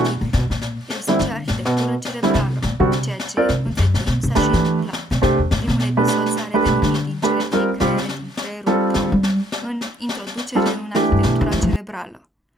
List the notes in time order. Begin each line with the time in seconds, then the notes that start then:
Already playing: B2
0.05 brush sweep, snare
0.21 A#2
0.33 B2, snare
0.50 A#2, snare
0.61 brush sweep, snare
0.90 snare
1.07 D3 G3 C4 E4, snare
1.19 D3, brush sweep, snare
1.48 A#2, snare
1.65 B2, snare
1.77 brush sweep, snare
2.05 snare
2.23 D3 G3 C4 E4, snare
2.34 C3, brush sweep, snare
2.62 A#2, snare
2.80 C3 D3 G3 C4 F#4
2.92 brush sweep, snare
3.20 snare
3.37 C4 F4 A#4 D5
3.49 C3, brush sweep, snare
3.66 D#2
3.77 F#2, snare
3.94 A#2, snare
4.06 B2, brush sweep, snare
4.23 C3
4.35 D3 A3 D4 G4 B4, snare
4.53 E3, snare
4.64 brush sweep, snare
4.93 snare
5.11 B2, snare
5.22 C3 A3 D4 G4 C5, brush sweep, snare
5.39 E2
5.51 A2, snare
5.68 B2, snare
5.80 brush sweep, snare
5.97 A3 D4 G4 B4
6.08 snare
6.26 snare
6.37 brush sweep, snare
6.54 A3 D4 G4 B4
6.65 B2, snare
6.82 D3, snare
6.94 brush sweep, snare
7.22 A3 D4 G4 B4, snare
7.40 snare
7.51 G3 C4 F4 A#4, brush sweep, snare
7.80 C3 G3 C4 F4 G4, snare
7.97 C#3, snare
8.09 brush sweep, snare
8.37 snare
8.66 G3 C4 F4 A4, brush sweep, snare
8.94 D3, snare
9.12 G3
9.23 brush sweep, snare
9.52 snare
9.81 brush sweep, snare
10.09 snare
10.27 snare
10.37 brush sweep, snare
10.55 G3 C4 F4 A4
10.66 snare
10.95 E3 A3 D4 G4, brush sweep, snare
11.12 G2
11.23 B2, snare
11.41 D3
11.51 E3, brush sweep, snare
11.62 F3
11.73 E3